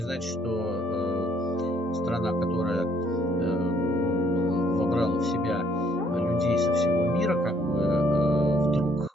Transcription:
X:1
M:6/8
L:1/8
Q:3/8=40
K:F
V:1 name="Flugelhorn"
d3 c3 | B3 F3 | d2 c d2 z |]
V:2 name="French horn section"
C6 | _D6 | C3 D3 |]
V:3 name="Euphonium"
A,6 | B,6- | B,2 z A,3 |]
V:4 name="Trombone" clef=bass
F,6- | F,6 | F,6 |]
V:5 name="Tuba" clef=bass
F,,6- | F,,6 | F,,2 z D,,3 |]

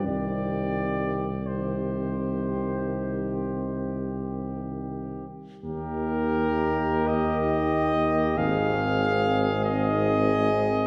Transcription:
X:1
M:12/8
L:1/8
Q:3/8=44
K:Cm
V:1 name="Cornet"
d3 c6 z3 | [K:Eb] B3 e3 f3 e3 |]
V:2 name="Flugelhorn"
G3 G8 z | [K:Eb] G6 A6 |]
V:3 name="Euphonium"
C3 C8 z | [K:Eb] B,6 C6 |]
V:4 name="Trombone" clef=bass
E,3 E,8 z | [K:Eb] E,12 |]
V:5 name="Tuba" clef=bass
C,,8- C,,3 z | [K:Eb] E,,6 A,,,6 |]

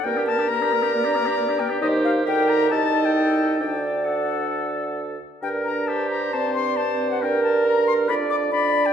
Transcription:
X:1
M:4/4
L:1/16
Q:1/4=135
K:Gm
V:1 name="Flute"
g2 a2 b8- b2 g2 | e2 f2 g2 b2 a3 g g4 | g4 ^f8 z4 | g2 b2 a2 b2 a2 c'2 a3 ^f |
g2 a2 b2 c'2 =b2 d'2 b3 g |]
V:2 name="Clarinet"
B4 B4 d8 | c4 B4 e8 | d12- d2 z2 | B4 c4 d8 |
B8 d4 d4 |]
V:3 name="Oboe"
B G B G B G B G B G B G B G B G | G4 G4 A8 | A4 A8- A2 z2 | B4 G4 c4 c4 |
B8 d4 d4 |]
V:4 name="French horn"
B, D B, D B, D B, D B, D B, D B, D B, D | E4 E4 E8 | D4 D8- D2 z2 | D8 C4 C4 |
D4 D4 D4 D4 |]
V:5 name="Bassoon" clef=bass
G,,16 | E,,4 D,,4 C,,8 | D,,12- D,,2 z2 | G,,16- |
G,,8 F,,8 |]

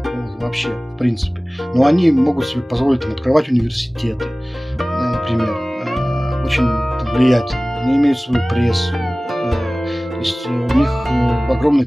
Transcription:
X:1
M:4/4
L:1/16
Q:"Swing" 1/4=102
K:Bb
V:1 name="Pedal steel guitar"
z16 | z16 | [Be]4 [Ec]3 [Fd]4- [Fd] [Be]3 [Fd]- | [Fd]2 [Af]6 [Bg]4 [Af]2 [Fd]2 |
[K:F] [Ec]8 [Ae]2 [Af]4 z2 |]
V:2 name="Ukulele"
[DFGB]2 [DFB]2 [DFGB]6 [DFB]2 [DFGB]2 [DFB]2 | [EGBc]2 [EGc]2 [EGBc]6 [EGc]2 [EGBc]2 [EGc]2 | [EFBc]2 [EFc]2 [EFBc]6 [EFc]2 [EFBc]2 [EFc]2 | [DFAB]2 [DFA]2 [DFA]6 [DFA]2 [DFAB]2 [DFA]2 |
[K:F] [EAc]4 [EFAc]2 [EFA]6 [EFAc]2 [EFA]2 |]
V:3 name="Steel-string acoustic guitar" clef=bass
z16 | z16 | z16 | z12 z2 F,2 |
[K:F] E,8 A,2 A,4 z2 |]
V:4 name="Upright bass" clef=bass
B,,,2 B,,,6 F,,8 | E,,2 E,,6 B,,,8 | F,,2 F,,6 C,,8 | B,,,2 B,,,6 F,,8 |
[K:F] F,,8 C,,2 C,,6 |]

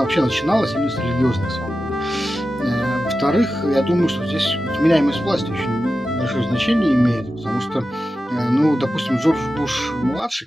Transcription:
X:1
M:2/4
L:1/16
Q:"Swing" 1/4=130
K:Dmix
V:1 name="Kalimba"
A2 c2 d2 e2 | c2 B3/2 d/2 c2 G2 | G4 B2 d d | c2 e2 e2 A G |
A2 c2 d d e2 | c2 B2 c2 A2 | A2 c2 e d c2 | d6 z2 |
z8 | z8 | z8 |]
V:2 name="Accordion"
A2 c2 d2 e2 | c2 B2 c2 G2 | G3 A B2 d d | c2 e2 e2 A G |
A2 c2 d/2 d/2 d e2 | c2 B2 c2 A G | A2 c2 e d c2 | d6 z2 |
G2 A B A2 G B | A2 B2 c2 e2 | A2 B c B2 A B |]
V:3 name="Grand piano"
D,,2 [A,DE]2 A,,,2 [A,DE]2 | E,,2 [G,CE]2 E,,2 [G,CE]2 | D,,2 [G,B,D]2 D,,2 [G,B,D]2 | C,,2 [G,CE]2 G,,,2 [G,CE]2 |
G,,,2 [G,CE]2 G,,,2 [G,CE]2 | D,,2 [F,DE]2 A,,,2 [F,DE]2 | C,,2 [G,CE]2 G,,,2 [G,CE]2 | D,,2 [A,DF]2 A,,,2 [A,DF]2 |
G,,2 D,2 B,2 D2 | A,,2 E,2 G,2 C2 | D,,2 A,,2 D,2 F,2 |]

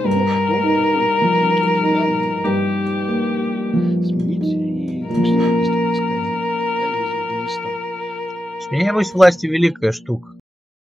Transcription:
X:1
M:4/4
L:1/8
Q:1/4=45
K:Bbdor
V:1 name="Violin"
B4 G2 z2 | B8 |]
V:2 name="Felt piano"
G,, E F, E G,, B, F, E | [B,,F,B,DB]8 |]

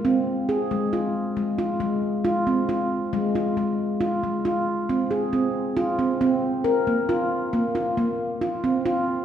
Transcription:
X:1
M:7/4
L:1/8
Q:1/4=136
K:Abmix
V:1 name="Handpan"
C2 A A, F2 A, F A,2 F C F2 | A, F A,2 F A, F2 C A C2 F C | C2 B B, F2 B, F B,2 F C F2 |]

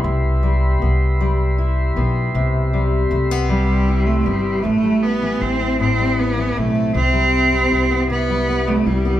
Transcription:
X:1
M:6/8
L:1/16
Q:3/8=52
K:C
V:1 name="Tonewheel organ"
[Gebc']12- | [Gebc']12 | z12 | z12 |]
V:2 name="Cello"
z12 | z6 G,3 A, G,2 | A,2 B,2 C2 C2 B,2 A,2 | C6 B,3 A, G,2 |]
V:3 name="Steel-string acoustic guitar" clef=bass
z2 G,2 B,2 G,2 E2 B,2 | C,2 G,2 A, B, G,2 E2 B,2 | A,, G,2 E, E C A,, G,2 E, E C | C, G,2 G, E B, C, G, B, G, E B, |]
V:4 name="Upright bass" clef=bass
C,,4 C,,6 B,,,2 | C,,4 C,,6 G,,,2 | A,,,4 A,,,6 B,,,2 | C,,4 C,,6 C,,2 |]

